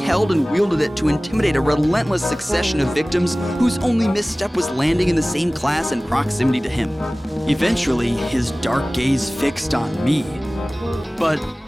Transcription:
Already playing: C#3 A#3
0.12 G#2 G#3 D#4
0.28 F#3 D#4
0.42 G#3 B3 D#4
0.59 G#3 F4
0.72 C2
1.02 F#3 G#3 B3 D#4
1.17 F3 C#4
1.29 B1 D#3
1.33 B3
1.62 F#3 B3 D#4
1.91 B1
2.20 F#3 B3 D#4
2.50 C#2 G#3 F4
2.65 F#3 D#4
2.80 F3 G#3 C#4
2.94 D#3 B3
3.08 F2 F3 C#4
3.38 F3 G#3 C#4
3.67 F#2
3.98 F#3 A#3 C#4
4.26 D#2
4.58 G3 A#3 D#4
4.87 G#1 D#3
5.20 F3 G#3 C4 D#4
5.47 D#2 D#3
5.67 G3
5.79 G#3 C4 D#4
5.95 G#3
6.07 G#1 A#3
6.24 G#3
6.39 G#3 C4 D#4
6.66 C#2 D#3
6.98 G#3 C4 D#4
7.26 D#2 D#3
7.58 F3 G#3 A#3 D#4
7.84 A#1 D#3
7.99 G3
8.15 G#3 A#3 D#4
8.30 G#3
8.42 D#2 D#3 A#3
8.59 F3 C#4
8.75 C#2 G3 A#3 D#4
9.01 D#2 G3 D#4
9.35 F2 G3 A#3 D#4
9.61 F2 D#3 C4
9.95 F3 G#3 C4 C#4
10.23 C2 D#3 C4
10.36 G3
10.42 D#4
10.53 F3 G#3 C4
10.67 G#3
10.73 F4
10.80 F2 A#3
10.85 G4
10.97 G#3

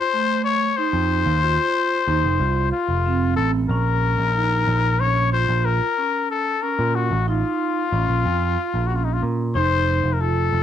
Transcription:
Already playing: C5
0.13 A3
0.44 C#5
0.77 D#4 C5
0.93 F2
1.26 D#2
1.43 F4
2.07 D#2 D#4
2.24 F1
2.40 C2 F4
2.72 F4
2.88 F1
3.06 C4
3.36 A1 A4
3.69 A#1 C#4 A#4
4.18 A#1
4.35 D#4
4.67 A#1
5.00 C#4 C#5
5.32 F4 C5
5.49 A#1
5.65 A#4
5.98 C#4
6.30 A4
6.62 C#4 A#4
6.79 A#2
6.95 F#4
7.11 A1
7.28 D#4 F4
7.92 A1 C#4
8.09 A#1
8.25 F2 F4
8.74 A#1
8.87 C#4 F#4
8.96 F4
9.05 D#4
9.13 F4
9.23 A#2
9.55 F1 D#4 C5
10.04 F1
10.13 A#4
10.20 F4 A4
10.53 F1

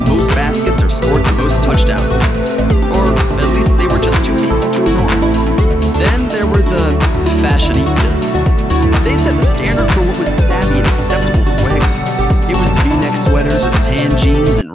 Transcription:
Already playing: A1 B2 C3 A3 G4
0.06 A3, mid tom, open hi-hat
0.18 A1 A4, closed hi-hat
0.30 A3 A4, kick, clap, closed hi-hat
0.43 A3, closed hi-hat
0.54 A3, open hi-hat
0.66 A1 A4, closed hi-hat, high bongo
0.78 A3, kick, closed hi-hat
0.90 A3, closed hi-hat
1.02 A1 G4 B4, open hi-hat
1.14 A3, closed hi-hat, mid tom
1.26 A3, kick, clap, closed hi-hat, high bongo
1.38 A1 C5, closed hi-hat, high conga
1.50 A3, open hi-hat
1.62 A3, closed hi-hat, high conga
1.74 A1 C4 A4 B4, kick, closed hi-hat
1.86 A3, closed hi-hat
1.98 A3, open hi-hat, high bongo
2.10 A1 F#4, closed hi-hat
2.22 A3, kick, clap, closed hi-hat
2.34 A3, closed hi-hat
2.46 open hi-hat
2.58 A1 A3, closed hi-hat, high bongo
2.70 A3 G4, kick, closed hi-hat
2.82 G4, closed hi-hat, high conga
2.94 A1 A3, open hi-hat
3.06 A3, closed hi-hat, high conga
3.18 G4, kick, clap, closed hi-hat
3.30 A1 A3, closed hi-hat, mid tom, high bongo, high conga
3.42 F#4 G4, open hi-hat
3.54 A3, closed hi-hat
3.66 A1 A3, kick, closed hi-hat
3.78 G4, closed hi-hat, high conga
3.90 A3, mid tom, open hi-hat, high bongo
4.02 A1 A4, closed hi-hat
4.14 A3 E4, kick, clap, closed hi-hat
4.26 A3, closed hi-hat
4.38 A3, open hi-hat
4.50 A1 A4, closed hi-hat
4.62 A3, closed hi-hat, high bongo
4.74 A3, clap, closed hi-hat
4.86 G1 E4 F#4, open hi-hat
4.98 A3, closed hi-hat, mid tom
5.10 A3, clap, closed hi-hat
5.22 A1 E4, closed hi-hat, high bongo, high conga
5.34 A3, open hi-hat
5.46 A3, closed hi-hat, high conga
5.58 D2 D3 F#3 F#4 A4 A5, kick, closed hi-hat, shaker
5.70 A3, closed hi-hat, high bongo, shaker
5.82 A3, open hi-hat, shaker
5.94 D2 D4, closed hi-hat, shaker
6.06 A3, kick, clap, closed hi-hat, shaker
6.18 A3, closed hi-hat, shaker
6.30 open hi-hat, high bongo, shaker
6.42 D2 A3, closed hi-hat, shaker
6.54 A3 F#4, kick, closed hi-hat, shaker
6.65 E4, closed hi-hat, high conga, shaker
6.78 D2 A3, open hi-hat, shaker
6.90 A3, closed hi-hat, high conga, shaker
7.02 E4, kick, clap, closed hi-hat, high bongo, shaker
7.14 D2 A3, closed hi-hat, mid tom, high conga, shaker
7.26 E4, open hi-hat, shaker
7.38 A3, closed hi-hat, shaker
7.50 D2 B2 A3, kick, closed hi-hat, shaker
7.62 E4, closed hi-hat, high bongo, high conga, shaker
7.74 A3, mid tom, open hi-hat, shaker
7.86 D2 F#4, closed hi-hat, shaker
7.98 A3 F#4, kick, clap, closed hi-hat, shaker
8.10 A3, closed hi-hat, shaker
8.22 A3, open hi-hat, shaker
8.34 D2 F#4, closed hi-hat, high bongo, shaker
8.46 A3, kick, closed hi-hat, shaker
8.58 A3, closed hi-hat, shaker
8.70 D2 E4 F#4, open hi-hat, shaker
8.82 A3, closed hi-hat, mid tom, shaker
8.94 A3, kick, clap, closed hi-hat, high bongo, shaker
9.06 D2 A4, closed hi-hat, high conga, shaker
9.18 A3, open hi-hat, shaker
9.30 A3, closed hi-hat, high conga, shaker
9.42 G1 G3 G4 D5, kick, closed hi-hat, shaker
9.54 G3, closed hi-hat, shaker
9.66 G3, open hi-hat, high bongo, shaker
9.78 G1 E4, closed hi-hat, shaker
9.89 G3, kick, clap, closed hi-hat, shaker
10.02 G3, closed hi-hat, shaker
10.14 open hi-hat, shaker
10.26 G1 G3, closed hi-hat, high bongo, shaker
10.38 G3 B4, kick, closed hi-hat, shaker
10.50 F#4, closed hi-hat, high conga, shaker
10.62 G1 G3, open hi-hat, shaker
10.74 G3, closed hi-hat, high conga, shaker
10.86 F#4, kick, clap, closed hi-hat, shaker
10.98 G1 G3, closed hi-hat, mid tom, high bongo, high conga, shaker
11.10 F#4 D5, open hi-hat, shaker
11.22 G3, closed hi-hat, shaker
11.34 G1 F#3 G3, kick, closed hi-hat, shaker
11.46 F#4, closed hi-hat, high conga, shaker
11.58 G3, mid tom, open hi-hat, high bongo, shaker
11.70 G1 G4, closed hi-hat, shaker
11.82 G3 F#5, kick, clap, closed hi-hat, shaker
11.94 G3, closed hi-hat, shaker
12.06 G3, open hi-hat, shaker
12.18 G1 G4, closed hi-hat, shaker
12.30 G3, kick, closed hi-hat, high bongo, shaker
12.42 G3, closed hi-hat, shaker
12.54 G1 F#4 A5, open hi-hat, shaker
12.66 G3, closed hi-hat, mid tom, shaker
12.78 G3, kick, clap, closed hi-hat, shaker
12.90 D2 E4, closed hi-hat, high bongo, high conga, shaker
13.02 G3, open hi-hat, shaker
13.14 G3, closed hi-hat, high conga, shaker
13.26 A1 C3 A3 A4 C5, kick, closed hi-hat, ride, shaker
13.38 A3, closed hi-hat, high bongo, shaker
13.50 A3, open hi-hat, ride, shaker
13.62 A1 F#4, closed hi-hat, shaker
13.74 A3, kick, clap, closed hi-hat, ride, shaker
13.86 A3, closed hi-hat, shaker
13.97 open hi-hat, ride, high bongo, shaker
14.10 A1 A3, closed hi-hat, shaker
14.22 A3 A4, kick, closed hi-hat, ride, shaker
14.34 G4, closed hi-hat, high conga, shaker
14.45 A1 A3, open hi-hat, ride, shaker

